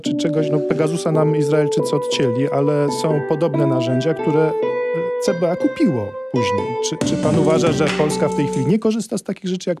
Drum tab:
CC |--------------------------------|--------------------------------|--------------------------------|--------------------------------|
HH |--------------------------------|--------------------------------|--------------------------------|--------------------------------|
CP |--------------------------------|--------------------------------|--------------------------------|--------------------------------|
SD |--------------------------------|--------------------------------|--------------------------------|--------------------------------|
BD |--------------------------------|--------------------------------|--------------------------------|--------------------------------|

CC |x-------------------------------|
HH |x---o---xxxxx---x---x---x---x---|
CP |----------------x---------------|
SD |------------------r-------------|
BD |o---o-o-----o-------------------|